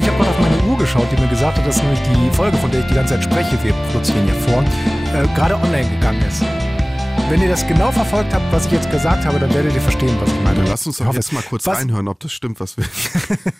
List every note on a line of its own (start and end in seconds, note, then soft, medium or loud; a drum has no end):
0.00 0.36 C2 medium
0.00 0.60 C3 medium
0.00 0.64 A3 medium
0.00 0.17 E4 medium
0.00 0.22 E4 medium
0.00 0.19 G4 medium
0.00 0.21 A4 medium
0.00 0.17 A4 medium
0.00 0.18 C5 medium
0.00 0.17 C5 medium
0.00 snare medium
0.04 0.21 G3 medium
0.20 0.40 E3 medium
0.20 0.41 G3 medium
0.20 0.36 E4 medium
0.20 0.41 E4 medium
0.20 0.63 G4 medium
0.20 0.36 A4 medium
0.20 0.36 C5 loud
0.20 0.60 D5 medium
0.20 snare medium
0.24 0.39 A4 medium
0.39 0.57 B1 medium
0.39 0.55 E4 loud
0.39 0.61 E4 medium
0.39 0.55 A4 loud
0.39 0.60 A4 medium
0.39 0.56 C5 loud
0.39 snare loud
0.44 0.60 G3 medium
0.50 snare medium
0.58 1.15 C2 loud
0.58 0.80 C3 medium
0.58 0.80 E3 medium
0.58 0.80 G3 medium
0.58 0.79 C4 medium
0.58 0.98 C5 medium
0.58 kick loud
0.58 closed hi-hat medium
0.62 0.77 E4 medium
0.78 0.98 G3 soft
0.78 0.98 C4 soft
0.78 0.98 E4 medium
0.78 closed hi-hat medium
0.97 1.17 E3 medium
0.97 1.18 G3 medium
0.97 1.18 C4 medium
0.97 1.16 E4 medium
0.97 1.19 C5 medium
0.97 snare loud
0.97 closed hi-hat medium
1.17 1.34 C2 medium
1.17 1.37 G3 soft
1.17 1.38 C4 soft
1.17 1.37 E4 soft
1.17 1.74 G4 medium
1.17 1.78 E5 medium
1.17 kick medium
1.17 closed hi-hat medium
1.37 1.53 G1 medium
1.37 1.57 C3 medium
1.37 1.57 E3 medium
1.37 1.57 G3 medium
1.37 1.56 C4 medium
1.37 1.55 E4 medium
1.37 closed hi-hat medium
1.56 1.90 B1 medium
1.56 1.74 G3 soft
1.56 1.75 C4 soft
1.56 1.76 E4 soft
1.56 kick medium
1.56 closed hi-hat medium
1.74 1.95 E3 soft
1.74 1.95 G3 medium
1.74 1.95 C4 medium
1.74 1.94 E4 medium
1.74 2.18 G4 medium
1.74 2.15 D5 medium
1.74 snare loud
1.74 closed hi-hat medium
1.95 2.12 G1 medium
1.95 2.15 G3 soft
1.95 2.15 C4 soft
1.95 2.15 E4 soft
1.95 closed hi-hat medium
2.14 2.70 F1 medium
2.14 2.34 F2 medium
2.14 2.34 C3 medium
2.14 2.34 F3 medium
2.14 2.34 G#3 medium
2.14 2.34 C4 medium
2.14 2.33 F4 medium
2.14 2.33 C5 medium
2.14 kick medium
2.14 closed hi-hat medium
2.33 2.53 F3 soft
2.33 2.54 G#3 soft
2.33 2.54 C4 soft
2.33 2.53 F4 soft
2.33 2.70 E5 medium
2.33 kick medium
2.33 closed hi-hat medium
2.53 2.73 F3 soft
2.53 2.74 G#3 medium
2.53 2.73 C4 medium
2.53 2.72 F4 medium
2.53 snare medium
2.53 closed hi-hat medium
2.72 2.89 F1 medium
2.72 2.92 G#3 soft
2.72 2.93 C4 soft
2.72 2.93 F4 soft
2.72 3.26 F5 medium
2.72 closed hi-hat medium
2.76 2.92 F3 soft
2.92 3.08 C2 medium
2.92 3.11 F2 medium
2.92 3.12 C3 medium
2.92 3.12 F3 medium
2.92 3.12 G#3 medium
2.92 3.11 C4 medium
2.92 3.10 F4 medium
2.92 kick medium
2.92 closed hi-hat medium
3.11 3.45 F2 medium
3.11 3.29 F3 soft
3.11 3.31 G#3 soft
3.11 3.31 C4 soft
3.11 3.31 F4 soft
3.11 closed hi-hat medium
3.30 3.50 F3 medium
3.30 3.51 G#3 medium
3.30 3.50 C4 medium
3.30 3.48 F4 medium
3.30 3.66 F5 medium
3.30 snare medium
3.30 closed hi-hat medium
3.49 4.16 D2 medium
3.49 3.69 D3 medium
3.49 3.69 A3 soft
3.49 3.70 D4 medium
3.49 3.69 F4 medium
3.49 closed hi-hat medium
3.70 3.89 D3 medium
3.70 3.89 A3 medium
3.70 3.88 D4 medium
3.70 3.87 F4 medium
3.70 4.06 D5 medium
3.70 kick medium
3.70 closed hi-hat medium
3.88 4.07 A3 soft
3.88 4.08 D4 soft
3.88 4.08 F4 medium
3.88 closed hi-hat medium
4.07 4.27 D3 soft
4.07 4.28 A3 medium
4.07 4.27 D4 medium
4.07 4.25 F4 medium
4.07 4.48 D5 medium
4.07 snare medium
4.07 closed hi-hat medium
4.26 4.44 B1 medium
4.26 4.45 A3 soft
4.26 4.46 D4 soft
4.26 4.46 F4 soft
4.26 kick medium
4.26 closed hi-hat medium
4.46 4.63 A1 medium
4.46 4.66 D3 medium
4.46 4.66 A3 medium
4.46 4.66 D4 medium
4.46 4.65 F4 medium
4.46 4.65 F5 medium
4.46 closed hi-hat medium
4.66 5.05 E1 medium
4.66 4.85 A3 soft
4.66 4.86 D4 soft
4.66 4.85 F4 soft
4.66 5.07 A5 medium
4.66 kick medium
4.66 closed hi-hat medium
4.85 5.05 D3 medium
4.85 5.05 A3 medium
4.85 5.06 D4 medium
4.85 5.05 F4 medium
4.85 snare loud
4.85 closed hi-hat medium
5.05 5.21 D2 medium
5.05 5.24 A3 soft
5.05 5.25 D4 soft
5.05 5.25 F4 medium
5.05 5.24 F5 medium
5.05 closed hi-hat medium
5.24 5.43 E2 medium
5.24 5.79 E2 medium
5.24 5.44 B2 medium
5.24 5.44 E3 medium
5.24 5.44 G3 medium
5.24 5.43 B3 medium
5.24 5.42 E4 medium
5.24 5.46 G5 loud
5.24 kick medium
5.24 closed hi-hat medium
5.43 5.62 E3 soft
5.43 5.63 G3 soft
5.43 5.63 B3 soft
5.43 5.63 E4 soft
5.43 5.83 E5 medium
5.43 kick medium
5.43 closed hi-hat medium
5.63 5.82 E3 medium
5.63 5.83 G3 medium
5.63 5.73 A3 soft
5.63 5.83 B3 medium
5.63 5.81 E4 medium
5.63 snare medium
5.63 closed hi-hat medium
5.73 6.02 B3 soft
5.82 5.99 E2 medium
5.82 6.01 E3 soft
5.82 6.01 G3 soft
5.82 6.02 B3 soft
5.82 6.02 E4 soft
5.82 closed hi-hat medium
6.01 6.18 B1 medium
6.01 6.21 E2 medium
6.01 6.21 B2 medium
6.01 6.21 E3 medium
6.01 6.20 G3 medium
6.01 6.12 A3 medium
6.01 6.20 B3 medium
6.01 6.18 E4 medium
6.01 kick medium
6.01 closed hi-hat medium
6.12 6.83 B3 soft
6.20 6.54 D2 medium
6.20 6.38 E3 soft
6.20 6.40 G3 soft
6.20 6.40 B3 soft
6.20 6.40 E4 medium
6.20 kick medium
6.20 closed hi-hat medium
6.40 6.59 E3 soft
6.40 6.60 G3 medium
6.40 6.59 B3 soft
6.40 6.58 E4 medium
6.40 6.76 E5 medium
6.40 snare medium
6.40 closed hi-hat medium
6.59 6.76 B1 medium
6.59 6.78 E3 soft
6.59 6.79 G3 soft
6.59 6.79 B3 soft
6.59 6.79 E4 medium
6.59 closed hi-hat medium
6.78 7.34 C2 loud
6.78 6.98 C3 medium
6.78 6.98 E3 medium
6.78 6.99 G3 medium
6.78 6.99 C4 medium
6.78 6.97 E4 medium
6.78 7.19 G5 medium
6.78 kick medium
6.78 closed hi-hat medium
6.98 7.17 G3 soft
6.98 7.18 C4 soft
6.98 7.18 E4 soft
6.98 closed hi-hat medium
7.17 7.37 E3 soft
7.17 7.37 G3 medium
7.17 7.38 C4 medium
7.17 7.36 E4 medium
7.17 7.56 A5 medium
7.17 snare loud
7.17 closed hi-hat medium
7.37 7.53 C2 medium
7.37 7.56 G3 soft
7.37 7.56 C4 soft
7.37 7.56 E4 soft
7.37 kick medium
7.37 closed hi-hat medium
7.55 7.73 G1 medium
7.55 7.75 C3 medium
7.55 7.76 E3 medium
7.55 7.76 G3 medium
7.55 7.75 C4 medium
7.55 7.74 E4 medium
7.55 8.13 G5 medium
7.55 closed hi-hat medium
7.76 8.09 B1 medium
7.76 7.94 G3 soft
7.76 7.95 C4 soft
7.76 7.95 E4 soft
7.76 kick medium
7.76 closed hi-hat medium
7.95 8.14 E3 medium
7.95 8.14 G3 medium
7.95 8.13 C4 medium
7.95 8.12 E4 medium
7.95 snare loud
7.95 closed hi-hat medium
8.13 8.31 G1 medium
8.13 8.34 G3 soft
8.13 8.33 C4 medium
8.13 8.33 E4 medium
8.13 closed hi-hat medium
8.32 8.89 F1 medium
8.32 8.52 F2 medium
8.32 8.53 C3 medium
8.32 8.53 F3 medium
8.32 8.53 G#3 medium
8.32 8.52 C4 medium
8.32 8.51 F4 medium
8.32 8.72 D5 medium
8.32 kick medium
8.32 closed hi-hat medium
8.52 8.70 F3 soft
8.52 8.72 G#3 soft
8.52 8.72 C4 soft
8.52 8.72 F4 soft
8.52 kick medium
8.52 closed hi-hat medium
8.71 8.91 F3 medium
8.71 8.92 G#3 medium
8.71 8.91 C4 medium
8.71 8.90 F4 medium
8.71 8.92 E5 medium
8.71 snare loud
8.71 closed hi-hat medium
8.90 9.08 F1 medium
8.90 9.10 F3 soft
8.90 9.10 G#3 soft
8.90 9.11 C4 soft
8.90 9.11 F4 soft
8.90 9.27 F5 loud
8.90 closed hi-hat medium
9.10 9.27 C2 medium
9.10 9.30 F2 medium
9.10 9.30 C3 medium
9.10 9.30 F3 medium
9.10 9.30 G#3 medium
9.10 9.28 C4 medium
9.10 9.28 F4 medium
9.10 kick medium
9.10 closed hi-hat medium
9.28 9.63 F2 medium
9.28 9.48 G#3 soft
9.28 9.49 C4 soft
9.28 9.49 F4 medium
9.28 9.47 G5 medium
9.28 closed hi-hat medium
9.32 9.47 F3 soft
9.48 9.68 F3 soft
9.48 9.69 G#3 soft
9.48 9.69 C4 medium
9.48 9.66 F4 medium
9.48 9.88 D5 medium
9.48 snare loud
9.48 closed hi-hat medium
9.67 10.34 D2 medium
9.67 9.88 D3 medium
9.67 9.88 A3 soft
9.67 9.88 D4 medium
9.67 9.87 F4 soft
9.67 closed hi-hat medium
9.86 10.07 D3 medium
9.86 10.08 A3 medium
9.86 10.07 D4 medium
9.86 10.24 C5 medium
9.86 kick medium
9.86 closed hi-hat medium
9.90 10.06 F4 medium
10.07 10.26 A3 soft
10.07 10.27 D4 soft
10.07 10.26 F4 soft
10.07 closed hi-hat medium
10.24 10.46 D3 medium
10.24 10.46 A3 medium
10.24 10.47 D4 medium
10.24 10.52 C5 medium
10.24 snare loud
10.24 closed hi-hat medium
10.29 10.45 F4 medium
10.46 10.62 B1 medium
10.46 10.65 A3 soft
10.46 10.66 D4 soft
10.46 10.65 F4 soft
10.46 kick medium
10.46 closed hi-hat medium
10.53 10.66 D5 medium
10.64 10.73 A1 medium
10.64 10.73 D3 medium
10.64 10.73 A3 medium
10.64 10.73 D4 medium
10.64 10.73 F4 medium
10.64 10.73 C5 medium
10.64 closed hi-hat medium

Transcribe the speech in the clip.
Ich habe gerade auf meine Uhr geschaut, die mir gesagt hat, dass nämlich die Folge, von der ich die ganze Zeit spreche, wir produzieren ja vor, äh, gerade online gegangen ist. Wenn ihr das genau verfolgt habt, was ich jetzt gesagt habe, dann werdet ihr verstehen, was ich meine. Dann lass uns doch jetzt mal kurz was, reinhören, ob das stimmt, was wir.